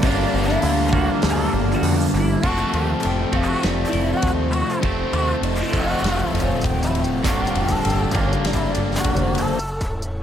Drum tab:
CC |----------------|x---------------|----------------|----------------|
RD |----------------|--x-x-x-x-x-x-x-|x-x-x-x-x-x-x-x-|x-x-x-x-x-x-x-x-|
HH |o---o---o---o---|----------------|----------------|----------------|
SD |---o----o-------|--------o-------|--------o-------|--------o--o----|
BD |o-----o---------|o-----o-----o---|o-----o-----o---|o-----o-----o---|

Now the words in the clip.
Been to hell and back, and still I, I get up. I, I get up. Oh, oh, oh, oh, oh.